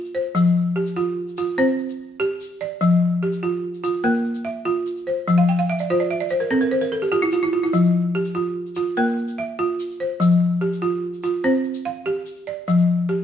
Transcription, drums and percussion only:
0.05 shaker
0.36 shaker
0.46 shaker
0.86 shaker
0.97 shaker
1.28 shaker
1.37 shaker
1.58 shaker
1.68 shaker
1.78 shaker
1.89 shaker
2.41 shaker
2.81 shaker
2.90 shaker
3.32 shaker
3.42 shaker
3.74 shaker
3.84 shaker
4.05 shaker
4.15 shaker
4.25 shaker
4.34 shaker
4.86 shaker
4.96 shaker
5.27 shaker
5.78 shaker
5.89 shaker
6.29 shaker
6.60 shaker
6.81 shaker
6.92 shaker
7.02 shaker
7.12 shaker
7.32 shaker
7.63 shaker
7.73 shaker
7.83 shaker
8.25 shaker
8.36 shaker
8.66 shaker
8.75 shaker
8.96 shaker
9.07 shaker
9.18 shaker
9.28 shaker
9.80 shaker
9.91 shaker
10.21 shaker
10.31 shaker
10.73 shaker
10.82 shaker
11.13 shaker
11.23 shaker
11.43 shaker
11.53 shaker
11.63 shaker
11.74 shaker
12.26 shaker
12.37 shaker
12.68 shaker
12.78 shaker

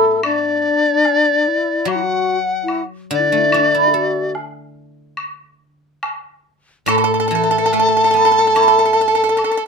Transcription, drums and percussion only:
0.23 high woodblock
1.05 low woodblock
1.88 high woodblock
2.68 high woodblock
3.52 high woodblock
4.35 low woodblock
5.17 high woodblock
6.03 high woodblock, low woodblock
6.88 high woodblock
7.73 low woodblock
8.56 high woodblock
9.38 high woodblock

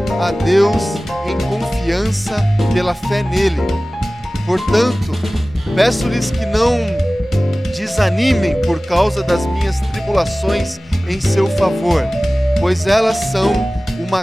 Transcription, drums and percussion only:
0.07 hi-hat pedal, ride
0.28 ride
0.40 ride
0.73 ride
0.95 snare
1.07 hi-hat pedal, ride
1.28 ride
1.40 hi-hat pedal, ride
1.50 snare
1.60 snare, ride
1.72 ride
2.05 hi-hat pedal, ride
2.26 snare, ride
2.38 ride
2.59 snare, ride
2.71 ride
3.03 hi-hat pedal, ride
3.36 hi-hat pedal, ride
3.69 ride
4.02 hi-hat pedal, ride
4.24 ride
4.35 ride
4.56 snare
4.68 ride
4.89 snare
5.01 hi-hat pedal
5.12 snare
5.23 snare
5.35 snare
5.55 kick, crash
5.88 snare
6.01 hi-hat pedal, ride
6.22 snare, ride
6.34 ride
6.54 kick
6.66 ride
6.88 ride
6.99 ride
7.20 kick
7.32 hi-hat pedal, ride
7.53 ride
7.65 ride
7.86 snare
7.97 hi-hat pedal, ride
8.30 ride
8.51 kick
8.63 ride
8.84 ride
8.96 hi-hat pedal, ride
9.16 ride
9.29 hi-hat pedal, ride
9.61 ride
9.82 snare
9.94 hi-hat pedal, ride
10.15 kick, ride
10.27 ride
10.48 snare
10.60 ride
10.93 hi-hat pedal, ride
11.13 ride
11.25 hi-hat pedal, ride
11.46 ride
11.58 ride
11.91 hi-hat pedal, ride
12.12 ride
12.24 ride
12.56 ride
12.89 hi-hat pedal, ride
13.10 snare, ride
13.22 hi-hat pedal, ride
13.42 snare, ride
13.54 ride
13.75 kick
13.87 hi-hat pedal, ride
14.08 ride

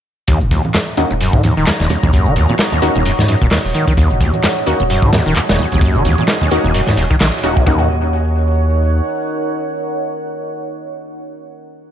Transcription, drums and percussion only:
0.28 kick, closed hi-hat
0.41 closed hi-hat
0.51 kick, closed hi-hat
0.64 closed hi-hat, high conga
0.74 snare, clap, closed hi-hat
0.88 closed hi-hat
0.97 closed hi-hat
1.11 closed hi-hat
1.20 closed hi-hat
1.33 kick, closed hi-hat
1.43 closed hi-hat, high conga
1.57 closed hi-hat
1.67 snare, clap, closed hi-hat
1.80 snare, closed hi-hat
1.90 closed hi-hat, low conga
2.03 kick, closed hi-hat, low conga
2.13 kick, closed hi-hat
2.26 closed hi-hat
2.36 closed hi-hat
2.49 closed hi-hat, high conga, low conga
2.59 snare, clap, closed hi-hat
2.72 closed hi-hat, low conga
2.82 closed hi-hat
2.95 closed hi-hat, low conga
3.05 closed hi-hat
3.19 snare, closed hi-hat
3.28 closed hi-hat
3.42 kick, closed hi-hat
3.51 snare, clap, closed hi-hat, open hi-hat
3.65 closed hi-hat
3.74 closed hi-hat
3.88 kick, closed hi-hat
3.97 kick, closed hi-hat
4.11 closed hi-hat
4.20 kick, closed hi-hat
4.33 closed hi-hat, high conga
4.43 snare, clap, closed hi-hat
4.57 closed hi-hat
4.66 closed hi-hat
4.80 closed hi-hat
4.90 closed hi-hat
5.02 kick, closed hi-hat
5.13 snare, closed hi-hat, high conga
5.26 closed hi-hat
5.35 clap, closed hi-hat
5.49 snare, closed hi-hat
5.58 closed hi-hat, low conga
5.72 closed hi-hat, low conga
5.81 kick, closed hi-hat
5.95 closed hi-hat
6.05 closed hi-hat, high conga
6.18 closed hi-hat, high conga, low conga
6.28 snare, clap, closed hi-hat
6.41 closed hi-hat, low conga
6.51 closed hi-hat
6.64 closed hi-hat, low conga
6.74 closed hi-hat
6.87 snare, closed hi-hat
6.97 closed hi-hat
7.11 kick, closed hi-hat
7.20 snare, clap, closed hi-hat, open hi-hat
7.34 closed hi-hat
7.43 closed hi-hat
7.57 kick, closed hi-hat
7.67 kick, floor tom

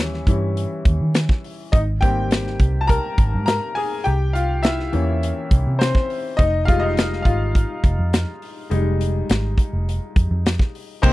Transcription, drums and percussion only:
0.14 snare
0.27 kick, closed hi-hat
0.57 closed hi-hat
0.85 kick, closed hi-hat
1.15 snare, closed hi-hat
1.29 kick, snare
1.44 open hi-hat
1.73 kick, closed hi-hat
2.02 kick, closed hi-hat
2.31 snare, closed hi-hat
2.47 snare
2.60 kick, closed hi-hat
2.89 kick, closed hi-hat
3.18 kick, closed hi-hat
3.47 snare, closed hi-hat
3.76 open hi-hat
4.05 closed hi-hat
4.35 closed hi-hat
4.63 snare, closed hi-hat
4.79 snare
4.93 closed hi-hat
5.23 closed hi-hat
5.51 kick, closed hi-hat
5.81 snare, closed hi-hat
5.95 kick, snare
6.10 open hi-hat
6.39 kick, closed hi-hat
6.68 kick, closed hi-hat
6.97 snare, closed hi-hat
7.13 snare
7.25 kick, closed hi-hat
7.55 kick, closed hi-hat
7.84 kick, closed hi-hat
8.13 snare, closed hi-hat
8.42 open hi-hat
8.71 closed hi-hat
9.01 closed hi-hat
9.30 snare, closed hi-hat
9.58 kick, closed hi-hat
9.89 closed hi-hat
10.16 kick, closed hi-hat
10.46 snare, closed hi-hat
10.59 kick, snare
10.75 open hi-hat
11.03 kick, crash

